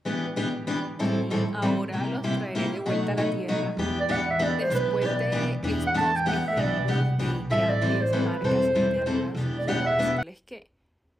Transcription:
0.05 0.25 E3 medium
0.05 0.25 B3 medium
0.05 0.26 D4 medium
0.05 0.26 G4 medium
0.36 0.47 E3 medium
0.36 0.47 B3 medium
0.36 0.47 D4 medium
0.36 0.47 G4 medium
0.67 0.78 E3 medium
0.67 0.78 B3 medium
0.67 0.78 D4 medium
0.67 0.78 G4 medium
0.99 1.19 A2 medium
0.99 1.19 E3 medium
0.99 1.19 G3 medium
0.99 1.19 C4 medium
0.99 1.19 E4 medium
0.99 1.19 A4 medium
1.30 1.41 A2 medium
1.30 1.41 E3 medium
1.30 1.41 G3 medium
1.30 1.41 C4 medium
1.30 1.41 E4 medium
1.30 1.41 A4 medium
1.62 1.72 A2 medium
1.62 1.72 E3 medium
1.62 1.72 G3 medium
1.62 1.72 C4 medium
1.62 1.73 E4 medium
1.62 1.72 A4 medium
1.92 2.12 C3 medium
1.92 2.12 G3 medium
1.92 2.12 A#3 medium
1.92 2.12 E4 medium
1.92 2.12 G4 medium
2.24 2.34 C3 medium
2.24 2.34 G3 medium
2.24 2.34 A#3 medium
2.24 2.34 E4 medium
2.24 2.34 G4 medium
2.55 2.65 C3 medium
2.55 2.65 G3 medium
2.55 2.65 A#3 medium
2.55 2.65 E4 medium
2.55 2.66 G4 medium
2.86 3.05 B2 medium
2.86 3.05 F#3 medium
2.86 3.05 A3 medium
2.86 3.05 D#4 medium
2.86 3.05 F#4 medium
3.17 3.27 B2 medium
3.17 3.27 F#3 medium
3.17 3.27 A3 medium
3.17 3.28 D#4 medium
3.17 3.28 F#4 medium
3.48 3.58 B2 medium
3.48 3.58 F#3 medium
3.48 3.58 A3 medium
3.48 3.59 D#4 medium
3.48 3.59 F#4 medium
3.77 4.52 E2 medium
3.77 3.98 E3 medium
3.77 3.98 B3 medium
3.77 3.98 D4 medium
3.77 3.98 G4 medium
4.00 4.13 D5 medium
4.09 4.19 E3 medium
4.09 4.20 B3 medium
4.09 4.20 D4 medium
4.09 4.20 G4 medium
4.09 4.29 F#5 medium
4.30 4.45 E5 medium
4.39 4.50 E3 medium
4.39 4.50 B3 medium
4.39 4.51 D4 medium
4.39 4.51 G4 medium
4.39 4.60 D5 medium
4.61 4.71 C5 medium
4.70 5.45 B1 medium
4.70 4.90 E3 medium
4.70 4.91 B3 medium
4.70 4.91 D4 medium
4.70 4.91 G4 medium
4.74 5.07 B4 medium
5.01 5.12 E3 medium
5.01 5.12 B3 medium
5.01 5.13 D4 medium
5.01 5.13 G4 medium
5.06 5.35 D5 medium
5.32 5.43 E3 medium
5.32 5.43 B3 medium
5.32 5.44 D4 medium
5.32 5.43 G4 loud
5.63 6.38 E2 medium
5.63 5.84 E3 medium
5.63 5.84 B3 medium
5.63 5.84 D4 medium
5.63 5.84 G4 medium
5.87 5.91 F#5 medium
5.94 6.05 E3 medium
5.94 6.05 B3 medium
5.94 6.06 D4 medium
5.94 6.06 G4 medium
5.94 6.17 A5 medium
6.15 6.27 G5 medium
6.26 6.37 E3 medium
6.26 6.37 B3 medium
6.26 6.37 D4 medium
6.26 6.37 G4 medium
6.26 6.45 F#5 medium
6.48 6.61 E5 medium
6.56 6.81 B1 medium
6.56 6.77 E3 medium
6.56 6.77 B3 medium
6.56 6.77 D4 medium
6.56 6.77 G4 medium
6.56 6.89 D5 medium
6.87 7.14 C2 medium
6.87 6.99 E3 medium
6.87 6.99 B3 medium
6.87 6.99 D4 medium
6.87 6.99 G4 medium
6.87 7.18 F#5 medium
7.19 7.45 B1 medium
7.19 7.30 E3 medium
7.19 7.30 B3 medium
7.19 7.30 D4 medium
7.19 7.30 G4 medium
7.50 8.24 A1 medium
7.50 7.70 E3 medium
7.50 7.70 G3 medium
7.50 7.70 C4 medium
7.50 7.70 E4 medium
7.50 7.70 A4 medium
7.50 7.71 E5 loud
7.69 8.03 D5 medium
7.81 7.92 E3 medium
7.81 7.92 G3 medium
7.81 7.92 C4 medium
7.81 7.92 E4 medium
7.81 7.92 A4 medium
8.01 8.15 C5 medium
8.13 8.23 E3 medium
8.13 8.23 G3 medium
8.13 8.23 C4 medium
8.13 8.23 E4 medium
8.13 8.23 A4 medium
8.13 8.47 B4 medium
8.42 9.17 E1 medium
8.42 8.63 E3 medium
8.42 8.63 G3 medium
8.42 8.64 C4 medium
8.42 8.64 E4 medium
8.42 8.64 A4 medium
8.42 9.25 C5 medium
8.75 8.85 E3 medium
8.75 8.86 G3 medium
8.75 8.85 C4 medium
8.75 8.86 E4 medium
8.75 8.86 A4 medium
9.06 9.16 E3 medium
9.06 9.16 G3 medium
9.06 9.17 C4 medium
9.06 9.17 E4 medium
9.06 9.17 A4 medium
9.35 10.10 E1 medium
9.35 9.56 E3 medium
9.35 9.56 B3 medium
9.35 9.56 D4 medium
9.35 9.57 G4 medium
9.58 9.69 D5 medium
9.68 9.78 E3 medium
9.68 9.79 B3 medium
9.68 9.79 D4 medium
9.68 9.79 G4 loud
9.68 9.86 F#5 medium
9.86 10.15 E5 medium
9.99 10.09 E3 medium
9.99 10.10 B3 medium
9.99 10.10 D4 medium
9.99 10.10 G4 medium
10.18 10.23 F#5 medium

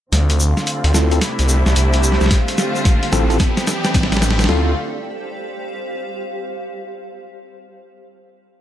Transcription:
0.12 0.54 D2 medium
0.12 1.21 D3 medium
0.12 3.36 A3 medium
0.12 1.20 C4 medium
0.12 1.20 F4 medium
0.12 3.86 G4 medium
0.12 snare soft
0.12 closed hi-hat medium
0.12 riser medium
0.12 shaker soft
0.30 closed hi-hat medium
0.30 shaker soft
0.40 3.40 C5 medium
0.40 shaker medium
0.57 snare soft
0.57 shaker soft
0.62 2.30 E5 medium
0.67 closed hi-hat medium
0.67 shaker medium
0.84 0.93 D2 medium
0.84 closed hi-hat medium
0.94 1.20 D2 medium
0.94 1.08 C4 medium
0.94 1.08 E4 medium
0.94 1.08 F4 medium
0.94 1.08 A4 medium
0.94 snare medium
0.94 shaker loud
1.11 1.18 C4 medium
1.11 1.18 E4 medium
1.11 1.18 F4 medium
1.11 1.18 A4 medium
1.11 closed hi-hat soft
1.11 shaker soft
1.21 2.30 C3 medium
1.21 2.30 D4 medium
1.21 2.29 E4 medium
1.21 snare medium
1.21 closed hi-hat medium
1.21 shaker soft
1.39 1.64 C2 medium
1.39 closed hi-hat medium
1.39 shaker soft
1.49 shaker medium
1.66 1.75 C2 medium
1.66 snare medium
1.66 shaker soft
1.76 2.18 C2 loud
1.76 closed hi-hat medium
1.76 shaker medium
1.93 closed hi-hat medium
1.93 shaker soft
2.03 shaker medium
2.12 snare soft
2.21 2.29 C2 loud
2.21 snare soft
2.21 shaker soft
2.26 snare medium
2.31 3.39 D3 medium
2.31 3.39 C4 medium
2.31 3.39 F4 medium
2.31 kick medium
2.31 snare medium
2.31 closed hi-hat medium
2.31 shaker soft
2.48 closed hi-hat medium
2.48 shaker soft
2.58 snare medium
2.58 shaker medium
2.76 shaker soft
2.85 kick loud
2.85 snare medium
2.85 closed hi-hat medium
2.85 shaker soft
3.03 closed hi-hat medium
3.13 3.38 A1 loud
3.13 3.24 C4 loud
3.13 3.24 E4 medium
3.13 3.24 F4 medium
3.13 3.24 A4 loud
3.13 snare medium
3.13 shaker medium
3.30 3.37 C4 loud
3.30 3.37 E4 medium
3.30 3.37 F4 medium
3.30 3.37 A4 loud
3.30 closed hi-hat soft
3.30 shaker soft
3.39 4.48 E3 medium
3.39 4.48 B3 medium
3.39 4.48 D4 medium
3.39 4.48 G4 medium
3.39 kick loud
3.39 snare medium
3.39 closed hi-hat medium
3.39 shaker soft
3.57 snare medium
3.57 closed hi-hat medium
3.57 shaker soft
3.67 snare loud
3.67 shaker loud
3.84 snare medium
3.84 shaker soft
3.94 4.48 A1 loud
3.94 kick loud
3.94 snare loud
3.94 closed hi-hat medium
3.94 shaker medium
4.03 snare medium
4.12 snare medium
4.12 closed hi-hat medium
4.12 shaker soft
4.17 snare medium
4.22 snare loud
4.22 shaker medium
4.31 snare medium
4.39 snare loud
4.39 shaker soft
4.44 snare loud
4.49 4.74 D2 medium
4.49 4.74 D3 medium
4.49 4.74 A3 medium
4.49 4.74 C4 medium
4.49 4.71 C4 medium
4.49 4.71 E4 medium
4.49 4.74 F4 medium
4.49 4.71 F4 medium
4.49 6.63 G4 medium
4.49 4.71 A4 loud
4.49 snare loud
4.59 6.63 C5 medium
4.68 6.63 F5 medium

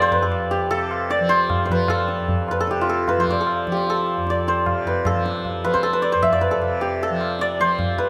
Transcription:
0.00 0.19 F2 medium
0.00 0.70 C3 medium
0.00 1.20 F3 medium
0.00 0.50 G4 medium
0.00 0.22 A4 medium
0.00 0.18 C5 medium
0.00 1.10 D5 loud
0.11 1.35 B4 medium
0.11 tabla ge medium
0.20 2.20 F2 medium
0.20 0.70 A4 medium
0.32 tabla na medium
0.51 2.70 G4 medium
0.51 tabla te medium
0.70 2.68 C3 medium
0.70 1.89 A4 loud
0.70 tabla tin medium
0.91 tabla na medium
1.10 3.30 D5 loud
1.10 tabla te medium
1.20 1.70 F3 medium
1.29 1.65 C5 loud
1.29 tabla te medium
1.50 tabla na medium
1.50 tabla ge medium
1.65 1.77 C5 medium
1.70 3.17 F3 medium
1.70 2.51 B4 medium
1.70 tabla ge medium
1.88 2.60 A4 loud
1.88 tabla na loud
1.88 tabla ge medium
2.08 tabla te medium
2.20 4.17 F2 medium
2.28 tabla tin medium
2.28 tabla ge medium
2.48 3.08 B4 medium
2.48 tabla na medium
2.60 2.89 A4 medium
2.67 4.65 C3 medium
2.67 3.72 G4 medium
2.67 tabla te medium
2.81 6.18 F4 medium
2.87 3.40 A4 medium
2.87 tabla te medium
3.08 3.26 B4 medium
3.08 tabla na medium
3.08 tabla ge medium
3.17 3.67 F3 medium
3.17 4.48 C5 medium
3.28 4.30 D5 medium
3.28 tabla ge medium
3.41 3.89 A4 medium
3.47 tabla na medium
3.67 5.15 F3 medium
3.67 tabla ke medium
3.72 6.81 G4 medium
3.77 tabla te medium
3.87 5.06 A4 medium
3.87 tabla tin medium
4.06 tabla na medium
4.17 6.14 F2 medium
4.27 6.02 D5 medium
4.27 tabla te medium
4.47 4.93 C5 medium
4.47 tabla te medium
4.66 6.62 C3 medium
4.66 tabla na medium
4.66 tabla ge medium
4.86 5.64 B4 medium
4.86 tabla ge medium
5.05 5.83 A4 medium
5.05 tabla na loud
5.05 tabla ge medium
5.15 5.64 F3 medium
5.26 tabla te medium
5.45 tabla tin medium
5.45 tabla ge medium
5.64 7.10 F3 medium
5.64 5.80 B4 medium
5.64 tabla na medium
5.74 5.99 C5 medium
5.74 tabla ke medium
5.83 6.51 A4 medium
5.83 tabla te medium
5.93 6.18 B4 medium
6.02 6.32 D5 medium
6.02 tabla te medium
6.12 8.08 F2 medium
6.12 6.47 C5 medium
6.22 8.09 E5 loud
6.22 tabla na medium
6.22 tabla ge medium
6.32 7.41 D5 medium
6.41 7.67 B4 medium
6.41 tabla ge medium
6.51 7.02 A4 medium
6.62 8.09 C3 medium
6.62 tabla na medium
6.81 8.09 G4 medium
6.81 tabla te medium
7.01 8.09 A4 medium
7.01 tabla tin medium
7.10 7.60 F3 medium
7.21 tabla na medium
7.39 8.09 D5 loud
7.39 tabla te medium
7.60 8.09 F3 medium
7.60 8.04 C5 medium
7.60 tabla te medium
7.79 tabla na medium
7.79 tabla ge medium
7.98 8.09 B4 medium
7.98 tabla ge medium

